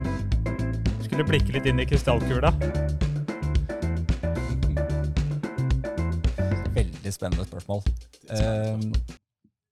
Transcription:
0.04 fingered electric bass F#1, clean electric guitar G3 C4 E4 B4, open hi-hat
0.19 fingered electric bass G1, muted clean electric guitar stroke, closed hi-hat
0.31 fingered electric bass A1, muted clean electric guitar stroke, kick, closed hi-hat
0.46 clean electric guitar G3 C4 E4 C5, closed hi-hat
0.58 fingered electric bass A1, clean electric guitar G3 C4 E4 C5, closed hi-hat
0.73 muted clean electric guitar stroke, closed hi-hat
0.85 fingered electric bass A2, muted clean electric guitar stroke, kick, snare
1.00 muted clean electric guitar stroke, closed hi-hat
1.12 clean electric guitar G3 C4 E4 B4, closed hi-hat
1.27 fingered electric bass G2, clean electric guitar G3 C4 E4 B4, closed hi-hat
1.40 kick, closed hi-hat
1.54 clean electric guitar G3 C4 E4 C5, closed hi-hat
1.67 fingered electric bass C2, clean electric guitar G3 C4 E4 B4, closed hi-hat
1.81 muted clean electric guitar stroke, closed hi-hat
1.93 muted clean electric guitar stroke, kick, snare
2.08 fingered electric bass D2, clean electric guitar G3 C4 E4 C5, closed hi-hat
2.20 fingered electric bass B1, clean electric guitar G3 C4 E4 B4, open hi-hat
2.34 fingered electric bass C2, muted clean electric guitar stroke, closed hi-hat
2.47 fingered electric bass D2, muted clean electric guitar stroke, kick, closed hi-hat
2.61 clean electric guitar A3 E4 F#4 D5, snare, closed hi-hat
2.74 fingered electric bass D2, clean electric guitar A3 E4 F#4 D5, closed hi-hat
2.88 muted clean electric guitar stroke, closed hi-hat
3.01 fingered electric bass D3, muted clean electric guitar stroke, kick, snare
3.16 muted clean electric guitar stroke, closed hi-hat
3.28 clean electric guitar A3 E4 F#4 C5, closed hi-hat
3.42 fingered electric bass D2, clean electric guitar A3 E4 F#4 C5, closed hi-hat
3.55 muted clean electric guitar stroke, kick, closed hi-hat
3.69 clean electric guitar A3 E4 F#4 D5, closed hi-hat
3.82 fingered electric bass E2, clean electric guitar A3 E4 F#4 C5, closed hi-hat
3.96 muted clean electric guitar stroke, closed hi-hat
4.09 muted clean electric guitar stroke, kick, snare
4.23 fingered electric bass E2, clean electric guitar A3 E4 F#4 D5, closed hi-hat
4.35 fingered electric bass B1, clean electric guitar A3 E4 F#4 C5, open hi-hat
4.50 fingered electric bass C2, muted clean electric guitar stroke, closed hi-hat
4.63 fingered electric bass D2, muted clean electric guitar stroke, kick, closed hi-hat
4.77 clean electric guitar A3 E4 F#4 D5, closed hi-hat
4.89 fingered electric bass D2, clean electric guitar A3 E4 F#4 D5, closed hi-hat
5.04 muted clean electric guitar stroke, closed hi-hat
5.16 fingered electric bass D3, muted clean electric guitar stroke, kick, snare
5.31 muted clean electric guitar stroke, closed hi-hat
5.43 clean electric guitar A3 E4 F#4 C5, closed hi-hat
5.57 fingered electric bass C3, clean electric guitar A3 E4 F#4 C5, closed hi-hat
5.70 muted clean electric guitar stroke, kick, closed hi-hat
5.84 clean electric guitar A3 E4 F#4 D5, closed hi-hat
5.97 fingered electric bass E2, clean electric guitar A3 E4 F#4 C5, closed hi-hat
6.12 muted clean electric guitar stroke, closed hi-hat
6.24 muted clean electric guitar stroke, kick, snare
6.38 fingered electric bass F#2, clean electric guitar A3 E4 F#4 D5
6.51 fingered electric bass F#1, clean electric guitar A3 E4 F#4 C5, mid tom
6.65 fingered electric bass G1, muted clean electric guitar stroke, floor tom
6.78 kick, closed hi-hat
6.93 snare, closed hi-hat
7.05 closed hi-hat
7.19 closed hi-hat
7.32 kick, snare
7.47 closed hi-hat
7.60 closed hi-hat
7.74 closed hi-hat
7.86 kick, closed hi-hat
8.01 closed hi-hat
8.13 closed hi-hat
8.28 closed hi-hat
8.40 kick, snare
8.55 closed hi-hat
8.67 closed hi-hat
8.81 closed hi-hat
8.94 kick, closed hi-hat
9.08 snare, closed hi-hat

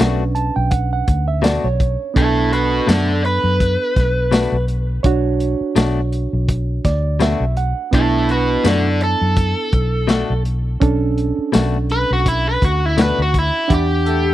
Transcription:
Already playing: reed electric piano C#4 D4 B4
0.00 fingered electric bass B1, clean electric guitar B2 A3 D4 F#4, snare
0.35 reed electric piano A5, closed hi-hat
0.56 fingered electric bass B1, reed electric piano G5
0.71 reed electric piano F#5, kick, closed hi-hat
0.93 reed electric piano F#5
1.08 fingered electric bass D2, kick, closed hi-hat
1.28 reed electric piano E5
1.42 clean electric guitar B2 A3 D4 F#4, reed electric piano D5, snare, closed hi-hat, tambourine
1.64 fingered electric bass B1, reed electric piano C#5
1.80 kick, closed hi-hat
2.14 fingered electric bass B1, reed electric piano B3 D4 A4, overdriven electric guitar E4 A4, kick, closed hi-hat
2.53 overdriven electric guitar F#4 B4, closed hi-hat
2.87 fingered electric bass F#2, clean electric guitar B2 A3 D4 F#4, overdriven electric guitar A4 D5, snare, closed hi-hat, tambourine
3.25 overdriven electric guitar B4, closed hi-hat
3.44 fingered electric bass F#2
3.60 kick, closed hi-hat
3.96 fingered electric bass B1, kick, snare, closed hi-hat
4.32 clean electric guitar B2 A3 D4 F#4, snare, closed hi-hat, tambourine
4.52 fingered electric bass B1
4.68 closed hi-hat
5.03 fingered electric bass B1, reed electric piano D4 F#4 C#5, kick, closed hi-hat
5.40 closed hi-hat
5.61 muted fingered electric bass stroke
5.76 fingered electric bass B1, clean electric guitar B2 A3 D4 F#4, snare, closed hi-hat, tambourine
6.13 closed hi-hat
6.33 fingered electric bass B1
6.48 kick, closed hi-hat
6.84 fingered electric bass D2, reed electric piano D5, kick, snare, closed hi-hat
7.20 clean electric guitar B2 A3 D4 F#4, reed electric piano E5, snare, closed hi-hat, tambourine
7.40 fingered electric bass B1
7.57 reed electric piano F#5, closed hi-hat
7.91 fingered electric bass B1, reed electric piano B3 D4 E4, overdriven electric guitar E4 A4, kick, closed hi-hat
8.29 overdriven electric guitar F#4 B4, closed hi-hat
8.64 fingered electric bass F#2, clean electric guitar B2 A3 D4 F#4, overdriven electric guitar A4 D5, snare, closed hi-hat, tambourine
9.01 overdriven electric guitar A4, closed hi-hat
9.21 fingered electric bass F#2
9.36 kick, closed hi-hat
9.73 fingered electric bass B1, kick, closed hi-hat
10.07 clean electric guitar B2 A3 D4 F#4, snare, closed hi-hat, tambourine
10.30 fingered electric bass B1
10.45 closed hi-hat
10.80 fingered electric bass B1, reed electric piano C#4 D4 A4, kick, closed hi-hat
11.18 closed hi-hat
11.38 muted fingered electric bass stroke
11.53 fingered electric bass B1, clean electric guitar B2 A3 D4 F#4, snare, closed hi-hat, tambourine
11.90 overdriven electric guitar B4, closed hi-hat
12.11 fingered electric bass B1, overdriven electric guitar F#4
12.26 overdriven electric guitar E4, kick, closed hi-hat
12.49 overdriven electric guitar B4
12.62 fingered electric bass D2, overdriven electric guitar F#4, kick, closed hi-hat
12.86 overdriven electric guitar E4
12.97 clean electric guitar B2 A3 D4 F#4, snare, closed hi-hat, tambourine
13.01 overdriven electric guitar B4
13.18 fingered electric bass D2, overdriven electric guitar F#4
13.34 kick, closed hi-hat
13.39 overdriven electric guitar E4
13.68 fingered electric bass E2, reed electric piano D4 G4 F#5, horn section D4 E4 G4 D5, kick, closed hi-hat
13.74 overdriven electric guitar G4
14.05 horn section A3 E4 G4 A4, closed hi-hat

